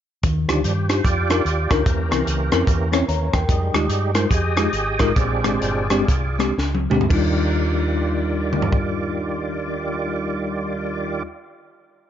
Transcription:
0.23 fingered electric bass D#2, tine electric piano D#3, kick, closed hi-hat
0.48 fingered electric bass D2, tonewheel organ F3 G3 D4, tine electric piano D4 D#4 F4 G4, cross-stick, closed hi-hat
0.64 fingered electric bass G2, tonewheel organ G4, closed hi-hat
0.89 tine electric piano D4 D#4 F4 G4, tonewheel organ C5, cross-stick, closed hi-hat
1.04 fingered electric bass F2, tonewheel organ F4 G4 D5, kick, closed hi-hat
1.30 tine electric piano D4 D#4 F4 A#4, cross-stick, closed hi-hat
1.45 fingered electric bass D#2, closed hi-hat
1.70 fingered electric bass D2, tonewheel organ C#4 G4 A#4, tine electric piano D4 D#4 F4 A#4, kick, cross-stick, closed hi-hat
1.85 fingered electric bass E2, tonewheel organ E3 A#3 C#4, tine electric piano E3, kick, closed hi-hat
2.11 fingered electric bass C2, tine electric piano C4 C#4 E4 A#4, cross-stick, closed hi-hat
2.27 fingered electric bass C#2, closed hi-hat
2.52 fingered electric bass F2, tine electric piano C4 C#4 E4 A#4, cross-stick, closed hi-hat
2.67 fingered electric bass E2, kick, closed hi-hat
2.92 tine electric piano C4 C#4 E4 C#5, cross-stick, closed hi-hat
3.08 fingered electric bass D#2, tine electric piano C#5 A#5, closed hi-hat
3.33 fingered electric bass E2, tine electric piano A#4 G5, kick, cross-stick, closed hi-hat
3.47 fingered electric bass F2, tonewheel organ G3 G#3 D#4, kick, closed hi-hat
3.74 fingered electric bass D#2, tine electric piano G#3 D#4 F4 G4, cross-stick, closed hi-hat
3.88 fingered electric bass G2, tonewheel organ G4, closed hi-hat
4.15 tine electric piano G#3 D#4 F4 A#4, tonewheel organ C5, cross-stick, closed hi-hat
4.29 fingered electric bass F2, tonewheel organ G4 G#4 D#5, kick, closed hi-hat
4.56 tine electric piano G#3 D#4 F4 G4, cross-stick, closed hi-hat
4.73 fingered electric bass G#1, closed hi-hat
4.99 fingered electric bass A1, tine electric piano G#3 D#4 F4 A#4, kick, cross-stick, closed hi-hat
5.15 fingered electric bass A#1, tine electric piano A#2, tonewheel organ G#3 C4 D4 F4 G4 G#4 D5, kick, closed hi-hat
5.44 fingered electric bass G#1, tine electric piano G#3 C4 D4 G4, cross-stick, closed hi-hat
5.61 fingered electric bass G1, closed hi-hat
5.90 tonewheel organ G3 G#3 C4 D4, tine electric piano G#3 C4 D4 G4, cross-stick, closed hi-hat
6.08 fingered electric bass C2, kick, closed hi-hat
6.39 tine electric piano G#3 C4 D4 G4, cross-stick, closed hi-hat
6.58 fingered electric bass C#2, snare
6.75 high tom
6.90 fingered electric bass D2, tine electric piano G#3 C4 D4 G4, mid tom
7.01 floor tom
7.09 fingered electric bass D#2, tine electric piano D#2 G3 D4 D#4, tonewheel organ D#3 G3 F4 D5, kick, crash
7.13 tine electric piano F4
8.53 mid tom
8.62 floor tom
8.72 kick

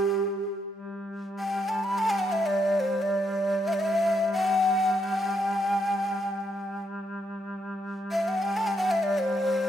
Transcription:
Already playing: duduk G3, ney G4
0.70 duduk G3
1.39 ney G5
1.69 ney A5
1.84 ney B5
1.98 ney A5
2.10 ney G5
2.19 ney F#5
2.32 ney E5
2.46 ney D5
2.80 ney C5
3.02 ney D5
3.68 ney E5
3.73 ney D5
3.80 ney E5
4.33 ney F#5
5.03 ney G5
6.21 duduk G3
8.12 ney E5
8.28 ney F#5
8.42 ney G5
8.57 ney A5
8.67 ney G5
8.77 ney F#5
8.91 ney E5
9.03 ney D5
9.19 ney C5

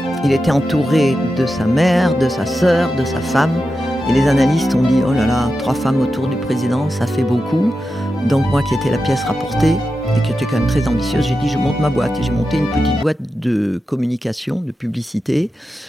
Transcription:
Already playing: cello section F2
0.03 viola section A3 C4, violin section F4 C5 G5
0.30 cello section F2, viola section A3 C4, violin section F4 C5 F5
0.57 viola section A3 C4, violin section F4 C5 E5
0.84 cello section F2, viola section A3 C4, violin section F4 C5 F5
1.11 viola section A3 C4, violin section F4 C5 E5
1.37 cello section F2, viola section A3 C4, violin section F4 C5 D5
1.64 viola section A3 C4, violin section F4 C5
1.91 cello section E2, viola section A#3 C4, violin section G4 C5
2.18 viola section A#3 C4, violin section G4 C5
2.31 violin section D5
2.44 cello section E2, viola section A#3 C4, violin section G4 C5 E5
2.71 viola section A#3 C4, violin section G4 C5
2.98 cello section E2, viola section A#3 C4, violin section G4 C5
3.26 viola section A#3 C4, violin section G4 C5
3.51 cello section E2, viola section A#3 C4, violin section G4 C5
3.77 viola section A#3 C4, violin section G4 C5 G5
4.03 cello section C2, viola section G3 C4, violin section E4 C5 A5
4.30 viola section G3 C4, violin section E4 C5 G5
4.56 cello section C2, viola section G3 C4, violin section E4 C5 F#5
4.83 viola section G3 C4, violin section E4 C5 E5
5.09 cello section D2, viola section D3 C4, violin section D4 A4 F#5
5.37 viola section D3 C4, violin section D4 A4
5.50 violin section D5
5.63 cello section D2, viola section D3 C4, violin section D4 A4 C5
5.91 viola section D3 C4, violin section D4 A4
6.07 violin section A4
6.20 cello section G2, viola section D3 B3, violin section D4 G4 C5
6.48 viola section D3 B3, violin section D4 G4
6.76 cello section G2, viola section D3 B3, violin section G4 B4
7.05 viola section D3 B3, violin section F#4
7.33 cello section G2, viola section D3 B3, violin section E4
7.61 viola section D3 B3, violin section D4
7.88 cello section G2, viola section D3 B3, violin section E4
8.16 viola section D3 B3, violin section D4 G5
8.43 double bass section G1, cello section G2, violin section B5
8.71 viola section D3 B3, violin section D4 B4 A5
8.97 double bass section G1, cello section G2, violin section G5
9.24 viola section D3 B3, violin section D4 B4 F#5
9.51 double bass section A1, cello section A2, viola section D3 D4, violin section D4 C5 G5
9.78 viola section D3 D4, violin section D4 C5 F#5
10.05 double bass section A1, cello section A2, violin section E5
10.32 viola section D3 D4, violin section D4 C5 D5
10.58 double bass section B1, cello section B2
10.86 viola section G3 D4, violin section D4 B4
11.00 violin section E5
11.12 double bass section B1, cello section B2, violin section F#5
11.40 viola section G3 D4, violin section D4 B4
11.66 double bass section B1, cello section B2
11.93 viola section G3 D4, violin section D4 B4
12.19 double bass section B1, cello section B2
12.46 viola section G3 D4, violin section D4 B4 D5
12.73 double bass section D2, cello section D2, viola section A3 D4, violin section D4 A4 F#5
13.00 viola section A3 D4, violin section E5

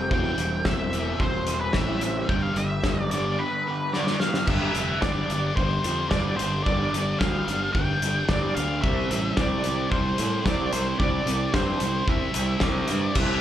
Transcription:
Already playing: fingered electric bass F1, overdriven electric guitar F3 G3 C4
0.11 fingered electric bass E1, distorted electric guitar E3 G3 C4, overdriven electric guitar E3, lead electric guitar G5, kick
0.38 fingered electric bass E1, distorted electric guitar E3 G3, closed hi-hat
0.65 fingered electric bass E1, distorted electric guitar E3 G3, overdriven electric guitar C4, lead electric guitar E5, kick, snare
0.93 distorted electric guitar E3 G3 C4, overdriven electric guitar E3, closed hi-hat
1.20 fingered electric bass E1, distorted electric guitar E3 G3, overdriven electric guitar C4, lead electric guitar C5, kick
1.47 distorted electric guitar E3 G3, overdriven electric guitar E3, closed hi-hat
1.61 lead electric guitar B4
1.73 fingered electric bass A1, distorted electric guitar E3 G3 C4, lead electric guitar E5, kick, snare
1.77 overdriven electric guitar G3
2.01 distorted electric guitar E3 G3, overdriven electric guitar C4, closed hi-hat
2.29 fingered electric bass G1, distorted electric guitar G2 D3 G3, overdriven electric guitar G2, lead electric guitar G5, kick
2.42 lead electric guitar F5
2.56 fingered electric bass G1, distorted electric guitar G2 D3, lead electric guitar E5, closed hi-hat
2.83 fingered electric bass G1, distorted electric guitar G2 D3, overdriven electric guitar B3, kick, snare
3.01 lead electric guitar D5
3.11 fingered electric bass G1, distorted electric guitar G2 D3 G3, overdriven electric guitar D3, lead electric guitar D5, closed hi-hat
3.39 distorted electric guitar G2 D3, overdriven electric guitar B3, lead electric guitar B4
3.67 distorted electric guitar G2 D3, overdriven electric guitar D3
3.93 distorted electric guitar G2 D3 G3, overdriven electric guitar G3, lead electric guitar D5, snare
4.07 snare
4.20 distorted electric guitar G2 D3, overdriven electric guitar B3, lead electric guitar F5, snare
4.34 snare
4.47 fingered electric bass G1, overdriven electric guitar G2 D3 G3, distorted electric guitar G2, lead electric guitar E5, kick, crash
4.75 fingered electric bass F1, overdriven electric guitar G2 D3, distorted electric guitar G3, closed hi-hat
5.02 fingered electric bass G1, overdriven electric guitar G2 D3 G3, distorted electric guitar C4, lead electric guitar D5, kick, snare
5.30 fingered electric bass G1, overdriven electric guitar G2 D3, distorted electric guitar D4, closed hi-hat
5.56 fingered electric bass G1, overdriven electric guitar G2 D3, distorted electric guitar G3, lead electric guitar C5, kick
5.84 fingered electric bass F2, overdriven electric guitar G2 D3, distorted electric guitar D4, closed hi-hat
6.10 fingered electric bass G1, overdriven electric guitar G2, distorted electric guitar C4, lead electric guitar D5, kick, snare
6.14 overdriven electric guitar D3 G3
6.37 fingered electric bass G1, distorted electric guitar D4, lead electric guitar C5, closed hi-hat
6.42 overdriven electric guitar G2 D3
6.64 fingered electric bass G1, distorted electric guitar G2, lead electric guitar D5, kick
6.68 overdriven electric guitar G2 D3 G3
6.94 fingered electric bass G1, overdriven electric guitar G2 D3, distorted electric guitar G3, closed hi-hat
7.19 fingered electric bass D2, distorted electric guitar C4, lead electric guitar F5, kick, snare
7.23 overdriven electric guitar G2 D3 G3
7.48 fingered electric bass G1, distorted electric guitar D4, closed hi-hat
7.52 overdriven electric guitar G2 D3
7.74 fingered electric bass G1, distorted electric guitar G3, lead electric guitar G5, kick
7.79 overdriven electric guitar G2 D3
8.02 fingered electric bass G1, overdriven electric guitar G2 D3, distorted electric guitar D4, closed hi-hat
8.29 fingered electric bass G1, overdriven electric guitar G2 D3, distorted electric guitar C4, lead electric guitar D5, kick, snare
8.33 overdriven electric guitar G3
8.55 fingered electric bass D2, overdriven electric guitar G2, distorted electric guitar D4, lead electric guitar F5, closed hi-hat
8.59 overdriven electric guitar D3
8.82 fingered electric bass C2, distorted electric guitar C3, lead electric guitar E5, kick
8.86 overdriven electric guitar C3 G3 C4
9.11 fingered electric bass A1, overdriven electric guitar C3 G3, distorted electric guitar G3, closed hi-hat
9.37 fingered electric bass C2, overdriven electric guitar C3 G3 C4, distorted electric guitar C4, lead electric guitar D5, kick, snare
9.64 fingered electric bass C2, overdriven electric guitar C3 G3, distorted electric guitar E4, closed hi-hat
9.91 fingered electric bass C2, overdriven electric guitar C3 G3, distorted electric guitar G3, lead electric guitar C5, kick
10.18 fingered electric bass A2, overdriven electric guitar C3 G3, distorted electric guitar E4, closed hi-hat
10.46 fingered electric bass C2, overdriven electric guitar C3 G3 C4, distorted electric guitar C4, lead electric guitar D5, kick, snare
10.73 fingered electric bass C2, overdriven electric guitar C3 G3, distorted electric guitar E4, lead electric guitar C5, closed hi-hat
10.99 fingered electric bass C2, overdriven electric guitar C3 G3 C4, distorted electric guitar C3, lead electric guitar D5, kick
11.26 fingered electric bass C2, overdriven electric guitar C3 G3, distorted electric guitar G3, closed hi-hat
11.54 fingered electric bass G2, overdriven electric guitar C3 G3 C4, distorted electric guitar C4, lead electric guitar C5, kick, snare
11.80 fingered electric bass C2, overdriven electric guitar C3 G3, distorted electric guitar E4, closed hi-hat
12.08 fingered electric bass C2, overdriven electric guitar C3 G3, distorted electric guitar G3, lead electric guitar E5, kick
12.34 fingered electric bass C2, overdriven electric guitar C3 G3, distorted electric guitar E4, closed hi-hat
12.60 fingered electric bass C2, overdriven electric guitar C3 G3 C4, distorted electric guitar C4, lead electric guitar D5 E5, glockenspiel D6, kick, snare
12.88 fingered electric bass G2, overdriven electric guitar C3 G3, distorted electric guitar E4, closed hi-hat
13.14 fingered electric bass C2, overdriven electric guitar C3 E3 G3 C4 E4, distorted electric guitar C3 E3 G3 C4 E4, lead electric guitar E5, glockenspiel E6, kick, crash

